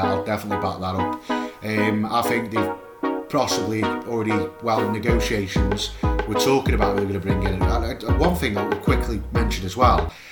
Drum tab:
SD |----------------|----------------|----r--r---rr--r|----r--r-------r|
BD |----------------|----------------|o--o--o---o---o-|o--o----o--o--o-|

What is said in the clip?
I'll definitely back that up. Um, I think they've possibly already, well, in negotiations, we're talking about who they're going to bring in. One thing I'll quickly mention as well